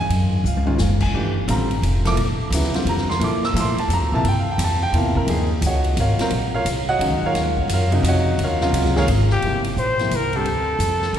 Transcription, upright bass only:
0, 0, Header, 1, 3, 480
1, 0, Start_track
1, 0, Tempo, 345224
1, 140, Time_signature, 3, 2, 24, 8
1, 15546, End_track
2, 0, Start_track
2, 0, Title_t, "Upright bass"
2, 0, Program_c, 0, 32
2, 131, Note_on_c, 0, 42, 76
2, 601, Note_off_c, 0, 42, 0
2, 610, Note_on_c, 0, 37, 88
2, 1081, Note_off_c, 0, 37, 0
2, 1090, Note_on_c, 0, 30, 91
2, 1561, Note_off_c, 0, 30, 0
2, 1570, Note_on_c, 0, 31, 75
2, 2041, Note_off_c, 0, 31, 0
2, 2053, Note_on_c, 0, 33, 105
2, 2522, Note_off_c, 0, 33, 0
2, 2532, Note_on_c, 0, 29, 96
2, 3002, Note_off_c, 0, 29, 0
2, 3009, Note_on_c, 0, 34, 81
2, 3299, Note_off_c, 0, 34, 0
2, 3482, Note_on_c, 0, 38, 102
2, 3957, Note_off_c, 0, 38, 0
2, 3965, Note_on_c, 0, 41, 92
2, 4431, Note_off_c, 0, 41, 0
2, 4439, Note_on_c, 0, 46, 71
2, 4915, Note_off_c, 0, 46, 0
2, 4921, Note_on_c, 0, 45, 103
2, 5215, Note_off_c, 0, 45, 0
2, 5398, Note_on_c, 0, 41, 89
2, 5573, Note_off_c, 0, 41, 0
2, 5573, Note_on_c, 0, 38, 55
2, 5722, Note_off_c, 0, 38, 0
2, 5731, Note_on_c, 0, 34, 75
2, 5884, Note_off_c, 0, 34, 0
2, 5895, Note_on_c, 0, 43, 75
2, 6363, Note_off_c, 0, 43, 0
2, 6369, Note_on_c, 0, 41, 98
2, 6840, Note_off_c, 0, 41, 0
2, 6849, Note_on_c, 0, 40, 91
2, 7319, Note_off_c, 0, 40, 0
2, 7326, Note_on_c, 0, 39, 83
2, 7798, Note_off_c, 0, 39, 0
2, 7807, Note_on_c, 0, 37, 96
2, 8278, Note_off_c, 0, 37, 0
2, 8297, Note_on_c, 0, 32, 90
2, 8582, Note_off_c, 0, 32, 0
2, 8768, Note_on_c, 0, 34, 77
2, 9238, Note_off_c, 0, 34, 0
2, 9248, Note_on_c, 0, 36, 89
2, 9713, Note_off_c, 0, 36, 0
2, 9722, Note_on_c, 0, 37, 101
2, 10014, Note_off_c, 0, 37, 0
2, 10212, Note_on_c, 0, 39, 73
2, 10670, Note_off_c, 0, 39, 0
2, 10678, Note_on_c, 0, 42, 97
2, 11152, Note_off_c, 0, 42, 0
2, 11165, Note_on_c, 0, 41, 96
2, 11636, Note_off_c, 0, 41, 0
2, 11651, Note_on_c, 0, 39, 90
2, 12119, Note_off_c, 0, 39, 0
2, 12130, Note_on_c, 0, 37, 92
2, 12598, Note_off_c, 0, 37, 0
2, 12611, Note_on_c, 0, 32, 103
2, 13079, Note_off_c, 0, 32, 0
2, 13093, Note_on_c, 0, 31, 66
2, 13560, Note_off_c, 0, 31, 0
2, 13578, Note_on_c, 0, 34, 87
2, 14043, Note_off_c, 0, 34, 0
2, 14060, Note_on_c, 0, 36, 79
2, 14508, Note_off_c, 0, 36, 0
2, 14516, Note_on_c, 0, 38, 75
2, 14991, Note_off_c, 0, 38, 0
2, 14999, Note_on_c, 0, 41, 93
2, 15466, Note_off_c, 0, 41, 0
2, 15475, Note_on_c, 0, 40, 83
2, 15546, Note_off_c, 0, 40, 0
2, 15546, End_track
3, 0, Start_track
3, 0, Title_t, "Muted upright bass strokes"
3, 3318, Note_on_c, 9, 29, 40
3, 3457, Note_off_c, 9, 29, 0
3, 5232, Note_on_c, 9, 29, 44
3, 5371, Note_off_c, 9, 29, 0
3, 8592, Note_on_c, 9, 29, 42
3, 8731, Note_off_c, 9, 29, 0
3, 10035, Note_on_c, 9, 29, 51
3, 10174, Note_off_c, 9, 29, 0
3, 15546, End_track
0, 0, End_of_file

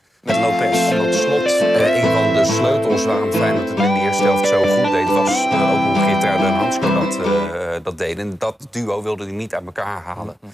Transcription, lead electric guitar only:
0, 0, Header, 1, 2, 480
1, 0, Start_track
1, 0, Tempo, 435414
1, 319, Time_signature, 4, 2, 24, 8
1, 9246, End_track
2, 0, Start_track
2, 0, Title_t, "Lead electric guitar"
2, 0, Program_c, 0, 29
2, 331, Note_on_c, 0, 77, 107
2, 1010, Note_on_c, 0, 72, 77
2, 1068, Note_off_c, 0, 77, 0
2, 1607, Note_on_c, 0, 74, 79
2, 1645, Note_off_c, 0, 72, 0
2, 1980, Note_off_c, 0, 74, 0
2, 1985, Note_on_c, 0, 76, 80
2, 2669, Note_off_c, 0, 76, 0
2, 4192, Note_on_c, 0, 79, 95
2, 4898, Note_on_c, 0, 74, 83
2, 4916, Note_off_c, 0, 79, 0
2, 5104, Note_off_c, 0, 74, 0
2, 5117, Note_on_c, 0, 74, 93
2, 5340, Note_on_c, 0, 81, 103
2, 5365, Note_off_c, 0, 74, 0
2, 5822, Note_off_c, 0, 81, 0
2, 5826, Note_on_c, 0, 79, 90
2, 7466, Note_off_c, 0, 79, 0
2, 9246, End_track
0, 0, End_of_file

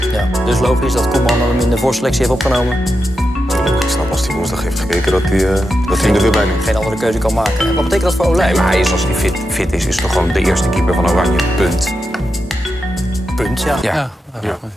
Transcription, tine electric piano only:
0, 0, Header, 1, 2, 480
1, 0, Start_track
1, 0, Tempo, 631579
1, 496, Time_signature, 4, 2, 24, 8
1, 10503, End_track
2, 0, Start_track
2, 0, Title_t, "Tine electric piano"
2, 0, Program_c, 0, 4
2, 0, Note_on_c, 0, 54, 94
2, 0, Note_on_c, 0, 59, 81
2, 0, Note_on_c, 0, 64, 85
2, 0, Note_on_c, 0, 69, 84
2, 0, Note_on_c, 0, 73, 99
2, 220, Note_off_c, 0, 54, 0
2, 223, Note_off_c, 0, 59, 0
2, 227, Note_off_c, 0, 64, 0
2, 231, Note_off_c, 0, 69, 0
2, 235, Note_off_c, 0, 73, 0
2, 247, Note_on_c, 0, 54, 91
2, 252, Note_on_c, 0, 59, 81
2, 255, Note_on_c, 0, 64, 86
2, 260, Note_on_c, 0, 69, 82
2, 262, Note_on_c, 0, 73, 99
2, 705, Note_off_c, 0, 54, 0
2, 708, Note_off_c, 0, 59, 0
2, 709, Note_off_c, 0, 64, 0
2, 711, Note_off_c, 0, 69, 0
2, 713, Note_off_c, 0, 73, 0
2, 724, Note_on_c, 0, 54, 85
2, 734, Note_on_c, 0, 59, 72
2, 740, Note_on_c, 0, 64, 69
2, 751, Note_on_c, 0, 69, 73
2, 757, Note_on_c, 0, 73, 87
2, 2397, Note_off_c, 0, 54, 0
2, 2402, Note_off_c, 0, 59, 0
2, 2405, Note_off_c, 0, 64, 0
2, 2410, Note_off_c, 0, 69, 0
2, 2413, Note_off_c, 0, 73, 0
2, 2648, Note_on_c, 0, 54, 96
2, 2655, Note_on_c, 0, 59, 92
2, 2664, Note_on_c, 0, 64, 90
2, 2669, Note_on_c, 0, 69, 90
2, 2679, Note_on_c, 0, 73, 109
2, 4065, Note_off_c, 0, 54, 0
2, 4069, Note_off_c, 0, 59, 0
2, 4074, Note_off_c, 0, 64, 0
2, 4076, Note_off_c, 0, 69, 0
2, 4081, Note_off_c, 0, 73, 0
2, 4563, Note_on_c, 0, 54, 83
2, 4571, Note_on_c, 0, 59, 76
2, 4578, Note_on_c, 0, 64, 75
2, 4588, Note_on_c, 0, 69, 77
2, 4593, Note_on_c, 0, 73, 91
2, 6236, Note_off_c, 0, 54, 0
2, 6240, Note_off_c, 0, 59, 0
2, 6244, Note_off_c, 0, 64, 0
2, 6249, Note_off_c, 0, 69, 0
2, 6251, Note_off_c, 0, 73, 0
2, 6479, Note_on_c, 0, 54, 94
2, 6487, Note_on_c, 0, 59, 87
2, 6494, Note_on_c, 0, 64, 81
2, 6504, Note_on_c, 0, 69, 84
2, 6510, Note_on_c, 0, 74, 107
2, 7901, Note_off_c, 0, 54, 0
2, 7905, Note_off_c, 0, 59, 0
2, 7908, Note_off_c, 0, 64, 0
2, 7913, Note_off_c, 0, 69, 0
2, 7916, Note_off_c, 0, 74, 0
2, 7930, Note_on_c, 0, 54, 96
2, 7935, Note_on_c, 0, 59, 80
2, 7940, Note_on_c, 0, 64, 77
2, 7941, Note_on_c, 0, 69, 76
2, 7945, Note_on_c, 0, 74, 98
2, 8386, Note_off_c, 0, 54, 0
2, 8389, Note_off_c, 0, 59, 0
2, 8391, Note_off_c, 0, 64, 0
2, 8392, Note_off_c, 0, 69, 0
2, 8394, Note_off_c, 0, 74, 0
2, 8403, Note_on_c, 0, 54, 87
2, 8409, Note_on_c, 0, 59, 77
2, 8417, Note_on_c, 0, 64, 69
2, 8424, Note_on_c, 0, 69, 78
2, 8434, Note_on_c, 0, 74, 86
2, 10076, Note_off_c, 0, 54, 0
2, 10079, Note_off_c, 0, 59, 0
2, 10083, Note_off_c, 0, 64, 0
2, 10086, Note_off_c, 0, 69, 0
2, 10092, Note_off_c, 0, 74, 0
2, 10327, Note_on_c, 0, 54, 92
2, 10334, Note_on_c, 0, 59, 84
2, 10342, Note_on_c, 0, 64, 90
2, 10348, Note_on_c, 0, 69, 85
2, 10358, Note_on_c, 0, 73, 107
2, 10503, Note_off_c, 0, 54, 0
2, 10503, Note_off_c, 0, 59, 0
2, 10503, Note_off_c, 0, 64, 0
2, 10503, Note_off_c, 0, 69, 0
2, 10503, Note_off_c, 0, 73, 0
2, 10503, End_track
0, 0, End_of_file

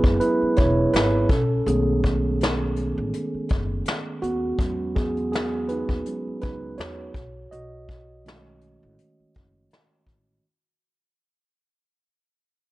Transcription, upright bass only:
0, 0, Header, 1, 3, 480
1, 0, Start_track
1, 0, Tempo, 731707
1, 1086, Time_signature, 4, 2, 24, 8
1, 8338, End_track
2, 0, Start_track
2, 0, Title_t, "Upright bass"
2, 0, Program_c, 0, 32
2, 27, Note_on_c, 0, 30, 91
2, 109, Note_off_c, 0, 30, 0
2, 384, Note_on_c, 0, 28, 104
2, 575, Note_off_c, 0, 28, 0
2, 613, Note_on_c, 0, 32, 103
2, 809, Note_off_c, 0, 32, 0
2, 852, Note_on_c, 0, 35, 93
2, 1048, Note_off_c, 0, 35, 0
2, 1092, Note_on_c, 0, 35, 105
2, 1924, Note_off_c, 0, 35, 0
2, 1953, Note_on_c, 0, 33, 86
2, 2032, Note_off_c, 0, 33, 0
2, 2306, Note_on_c, 0, 30, 104
2, 2496, Note_off_c, 0, 30, 0
2, 2769, Note_on_c, 0, 39, 89
2, 2966, Note_off_c, 0, 39, 0
2, 3011, Note_on_c, 0, 40, 104
2, 3844, Note_off_c, 0, 40, 0
2, 3866, Note_on_c, 0, 39, 93
2, 3948, Note_off_c, 0, 39, 0
2, 4222, Note_on_c, 0, 37, 86
2, 4414, Note_off_c, 0, 37, 0
2, 4455, Note_on_c, 0, 40, 96
2, 4650, Note_off_c, 0, 40, 0
2, 4688, Note_on_c, 0, 35, 97
2, 4886, Note_off_c, 0, 35, 0
2, 4934, Note_on_c, 0, 35, 102
2, 5765, Note_off_c, 0, 35, 0
2, 5791, Note_on_c, 0, 33, 90
2, 5871, Note_off_c, 0, 33, 0
2, 6142, Note_on_c, 0, 30, 88
2, 6334, Note_off_c, 0, 30, 0
2, 6607, Note_on_c, 0, 33, 78
2, 6805, Note_off_c, 0, 33, 0
2, 8338, End_track
3, 0, Start_track
3, 0, Title_t, "Muted upright bass strokes"
3, 275, Note_on_c, 9, 29, 48
3, 340, Note_off_c, 9, 29, 0
3, 2192, Note_on_c, 9, 29, 43
3, 2257, Note_off_c, 9, 29, 0
3, 4115, Note_on_c, 9, 29, 43
3, 4180, Note_off_c, 9, 29, 0
3, 6034, Note_on_c, 9, 29, 41
3, 6100, Note_off_c, 9, 29, 0
3, 8338, End_track
0, 0, End_of_file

